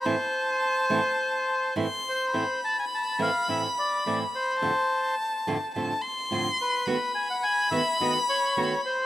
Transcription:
X:1
M:4/4
L:1/16
Q:1/4=106
K:Am
V:1 name="Violin"
a12 c'4 | b16 | a8 a2 c'6 | b16 |]
V:2 name="Bandoneon"
c12 z2 c2- | c2 a ^g a2 f2 e2 d2 d2 c2- | c4 z8 z2 B2- | B2 ^g ^f g2 e2 ^d2 ^c4 =c2 |]
V:3 name="Nylon-string guitar"
[A,,E,A,CE]2 z4 [A,,E,A,CE]2 z4 [A,,E,A,CE]2 z2 | [A,,E,A,CE]2 z4 [A,,E,A,CE]2 [A,,E,A,CE]2 z2 [A,,E,A,CE]2 z2 | [F,,A,,D,A,CF]2 z4 [F,,A,,D,A,CF]2 [F,,A,,D,A,CF]2 z2 [F,,A,,D,A,CF]2 z2 | [^D,A,B,^F]2 z4 [D,A,B,F]2 [D,A,B,F]2 z2 [D,A,B,F]2 z2 |]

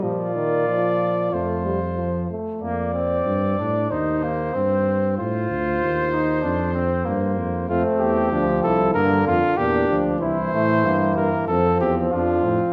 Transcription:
X:1
M:4/4
L:1/8
Q:1/4=94
K:Bb
V:1 name="Trumpet"
d4 c3 z | d4 c4 | c8 | F G2 A B F G z |
c3 B A G F2 |]
V:2 name="Flugelhorn"
F4 F3 z | B, C2 D E B, C2 | F3 E D C B,2 | C2 D =E B, z D2 |
=E A, B,2 C2 D C |]
V:3 name="Trombone" clef=bass
F, E, F,2 A, G, F, A, | z8 | z8 | A,2 F,2 D,2 B,, F, |
=E,4 F,4 |]
V:4 name="Bass trombone" clef=bass
B,,4 F,,3 z | F,,2 G,, A,, E,,2 G,,2 | A,, D,, E,,2 F,,2 G,, F,, | F,, =E,, D,, C,, G,, F,, E,, D,, |
C,, A,, G,, G,, F,, =E,, F,, A,, |]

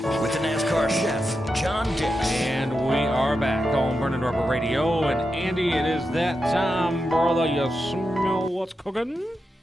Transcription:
X:1
M:4/4
L:1/16
Q:1/4=85
K:A
V:1 name="Grand piano"
[EAc]3 d [Ace]4 f3 g f3 e | [Ad=f]3 e [Adf]4 e4 [Adf]4 | f4 [deg]4 [egb]6 b2 |]
V:2 name="Grand piano" clef=bass
C,,2 A,,2 A,2 C,2 C,,2 A,,2 A,2 C,2 | D,,2 A,,2 A,2 =F,2 D,,2 A,,2 A,2 F,2 | E,,2 B,,2 G,2 E,2 E,,2 B,,2 G,2 E,2 |]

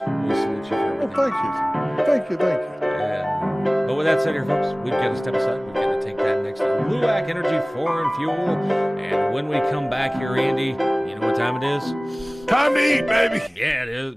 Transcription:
X:1
M:4/4
L:1/8
Q:"Swing" 1/4=143
K:C
V:1 name="Grand piano"
[eg] [EGA^cg] z [EGAcg] z [^c'e'] [ac'] a- | a [D^FAc_e] z [DFAce] z [DFAcd] [e^f] [fa]- | [^fa] [Gce] z [Gce] z [DGAc=f] z [DGAcg] | z [DGBce] z [DGBcg] z [DGBce] z [DGBce] |
z [D^FBce] z [DFBce] z [bc'd'] b [d^f]- | [d^f] [DGAc=f] z [DGAcf] z [DGAcf] [df] [eg]- | [eg] [EGBcg] z [EGBcg] z [EGBcg] [ac'] [gb]- | [gb] z2 B c d e d |]
V:2 name="Grand piano" clef=bass
[^C,,^C,]8 | [D,,D,]8 | [G,,,G,,]4 [G,,,G,,]4 | [C,,C,]8 |
[D,,D,]8 | [G,,,G,,]8 | [C,,C,]8 | [C,E,B,]3 z2 [C,E,B,] z2 |]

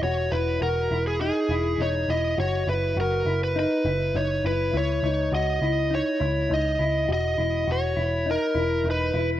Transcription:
X:1
M:4/4
L:1/16
Q:1/4=102
K:Elyd
V:1 name="Electric slide guitar"
c2 B2 A3 G G4 c2 d2 | c2 B2 A3 B B4 c2 B2 | c4 d4 c4 d4 | d4 c4 A4 B3 z |]
V:2 name="Clean electric guitar"
F2 E2 F2 E2 D2 E2 D2 E2 | F2 E2 F2 E2 D2 E2 D2 E2 | E2 D2 F2 E2 D2 E2 D2 E2 | F2 E2 F2 E2 D2 E2 D2 E2 |]
V:3 name="Picked electric bass" clef=bass
E,,,2 E,,,2 E,,,2 E,,,3 z E,,,2 E,,,2 E,,,2 | F,,,2 F,,,2 F,,,2 F,,,3 z F,,,2 F,,,2 F,,,2 | C,,2 C,,2 C,,2 C,,3 z C,,2 C,,2 C,,2 | E,,,2 E,,,2 E,,,2 E,,,3 z E,,,2 E,,,2 E,,,2 |]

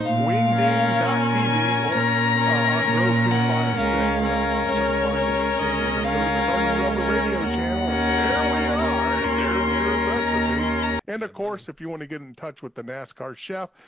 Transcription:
X:1
M:4/4
L:1/16
Q:1/4=66
K:Bbm
V:1 name="Violin"
f4 a4 b6 g2 | f4 d4 e2 f4 z2 | g6 b2 c'4 b2 c' b |]
V:2 name="Violin"
z2 B4 B4 B4 B2 | B2 B4 B4 B4 B2 | z2 B4 B4 B4 B2 |]
V:3 name="Viola"
z2 D4 D4 D4 D2 | D2 D4 D4 D4 D2 | z2 D4 D4 D4 D2 |]
V:4 name="Cello" clef=bass
B,,4 B,,4 B,,4 B,,4 | D,,4 D,,4 D,,4 D,,4 | E,,4 E,,4 E,,4 E,,4 |]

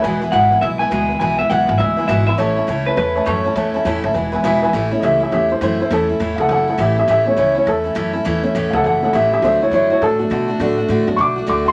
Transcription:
X:1
M:4/4
L:1/8
Q:"Swing" 1/4=204
K:A
V:1 name="Clean electric guitar"
z2 f2 e g3 | g e f2 e2 e e | c2 z B B2 c2 | z8 |
z8 | z8 | z8 | z8 |
z8 | z8 |]
V:2 name="Upright piano"
[Beg] [Beg] [Beg] [Beg] [Beg] [Beg] [Beg] [Beg] | [Beg] [Beg] [Bef] [Beg] [Beg] [Beg] [Beg] [Beb] | [cea] [cea] [cea] [cea] [cea] [cea] [cea] [cea] | [cea] [cea] [cea] [cea] [Beg] [Beg] [Beg] [Beg] |
z2 [=G^de] [Ge] [Ge] [E=c] [Ec] [Ec] | A2 z [A=f^f] [Af] [Af] [=Ge] [Ge] | [=Ge] [Ec] [Ec] [Ec] A4- | A2 z [A=f^f] [Af] [Af] [=Ge] [Ge] |
[=ce] [E^c] [Ec] [Ec] A4- | A2 z2 [c'd'] z d' =c' |]
V:3 name="Upright piano"
z8 | z8 | z8 | z8 |
z [E,A,C]3 [E,A,C] z3 | [E,A,C]8 | z [E,A,C]3 z4 | z [E,A,C]3 z [E,A,C] z2 |
[F,A,D] z4 [F,A,D] z2 | [F,A,D]3 [F,A,D] z4 |]
V:4 name="Steel-string acoustic guitar"
[E,,B,,E,G,B,E] [E,G,B,E] [E,,B,,E,G,B,E] [E,G,B,E] [E,G,B,E] [E,G,B,E] [E,,B,,E,G,B,E] [E,G,B,E] | [E,,B,,E,G,B,E] [E,G,B,E] [E,,B,,E,G,B,E] [E,G,B,E] [E,G,B,E] [E,G,B,E] [E,,B,,E,G,B,E] [E,G,B,E] | [A,,E,A,CE] [A,CE] [A,,E,A,CE] [A,CE] [E,A,CE] [A,CE] [A,,E,A,CE] [A,CE] | [A,,E,A,CE] [A,CE] [A,,E,A,CE] [A,CE] [E,G,B,E] [E,G,B,E] [E,,B,,E,G,B,E] [E,G,B,E] |
[A,,E,A,CE] [A,CE] [A,,E,A,CE] [A,CE] [E,A,CE] [A,CE] [A,,E,A,CE] [A,CE] | [A,,E,A,CE] [A,CE] [A,,E,A,CE] [A,CE] [E,A,CE] [A,CE] [A,,E,A,CE] [A,CE] | [A,,E,A,CE] [A,CE] [A,,E,A,CE] [A,CE] [E,A,CE] [A,CE] [A,,E,A,CE] [A,CE] | [A,,E,A,CE] [A,CE] [A,,E,A,CE] [A,CE] [E,A,CE] [A,CE] [A,,E,A,CE] [A,CE] |
[D,A,DF] [A,DF] [D,A,DF] [A,DF] [D,A,DF] [A,DF] [D,A,DF] [A,DF] | [D,A,DF] [A,DF] [D,A,DF] [A,DF] [D,A,DF] [A,DF] [D,A,DF] [A,DF] |]
V:5 name="Upright bass" clef=bass
E,,,2 G,,,2 B,,,2 D,,2 | B,,,2 B,,, G,,, D,,2 G,,,2 | A,,,2 C,,2 E,,2 F,,2 | E,,2 E,, F,,, E,,,2 E,,,2 |
A,,,2 C,,2 E,,2 F,,2 | E,,2 E,, C,, F,,,2 A,,,2 | A,,,2 C,,2 E,,2 F,,2 | E,,2 E,, C,, F,,,2 A,,,2 |
D,,2 F,,2 A,,2 B,,2 | A,,2 A,, F,, B,,,2 D,,2 |]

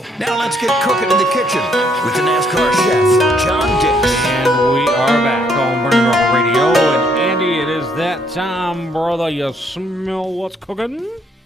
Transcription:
X:1
M:4/4
L:1/8
Q:1/4=143
K:Ebm
V:1 name="Cuban tres"
z B2 D G d2 E | =B,2 ^F2 B, F2 ^D- | ^D A2 C E c2 =D | B,2 F2 B, F2 G |
[EBd]8- | [EBd]8 |]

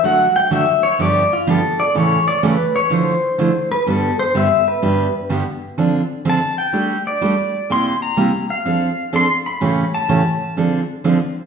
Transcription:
X:1
M:4/4
L:1/8
Q:"Swing" 1/4=125
K:Gmix
V:1 name="Pedal steel guitar"
^f g e _d =d =F A d | ^c d B c =c3 B | A c e B2 z3 | z2 a g2 d3 |
c' _b2 f3 c' =b- | b a3 z4 |]
V:2 name="Steel-string acoustic guitar"
[D,^F,A,D^F] z [D,F,A,DF] z [G,,D,=F,B,DG] z [G,,D,F,B,DG] z | [A,,^C,E,A,^CA] z [A,,C,E,A,CA] z [D,F,A,E] z [D,F,A,E] z | [G,,D,G,B,DG] z [G,,D,G,B,DG] z [G,,D,G,B,DG] z [G,,D,G,B,DG] z | [D,F,CDA] z [D,F,CDA] z [G,A,DG] z [G,A,DG] z |
[C,G,_B,EG] z [C,G,B,EG] z [F,CDA] z [F,CDA] z | [A,,^C,E,A,^CG] z [A,,C,E,A,CG] z [D,F,=CDA] z [D,F,CDA] z |]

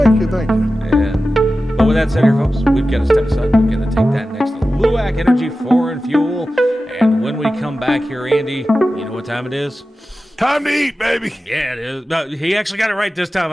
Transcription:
X:1
M:4/4
L:1/16
Q:1/4=138
K:F#m
V:1 name="Synth pluck"
A,4 A,4 D4 A4 | A,4 A,4 C4 A4 | A,4 A,4 C4 A4 | B,4 B,4 D4 B4 |
A,4 A,4 D4 A4 | [A,CF]16- | [A,CF]16 |]
V:2 name="808-style bass" clef=bass
D,,,8 D,, D,,, D,,,4 E,,,2 | F,,,3 C,3 F,,,4 C,,2 F,,,2 F,,,2 | F,,,4 C,2 z4 F,,,6 | z16 |
z16 | z16 | z16 |]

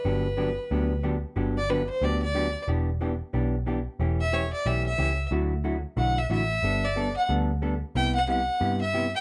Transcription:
X:1
M:4/4
L:1/8
Q:"Swing" 1/4=182
K:G
V:1 name="Fiddle"
B6 z2 | z d B c d d3 | z8 | z e ^c d e e3 |
z4 f e e2- | e d2 f z4 | g f f3 e2 g |]
V:2 name="Hollow-body jazz guitar"
[D,F,B,DG] z [D,F,B,DG] z [D,F,B,DG] z [D,F,B,DG] z | [D,F,B,DG] z [D,F,B,DG] z [D,F,B,DG] z [D,F,B,DG] z | [E,B,DG] z [E,B,DG] z [E,B,DG] z [E,B,DG] z | [E,A,^CG] z [E,A,CG] z [E,A,CG] z [E,A,CG] z |
[D,F,A,EF] z [D,F,A,EF] z [D,F,A,EF] z [D,F,A,EF] z | [G,B,DA] z [G,B,DA] z [G,B,DA] z [G,B,DA] z | [C,G,B,EG] z [C,G,B,EG] z [C,G,B,EG] z [C,G,B,EG] z |]
V:3 name="Picked electric bass" clef=bass
G,,,4 D,,4 | G,,,4 D,,4 | E,,,4 B,,,4 | E,,,4 B,,,2 ^C,,2 |
D,,4 B,,,2 A,,,2 | G,,,4 D,,4 | C,,4 G,,4 |]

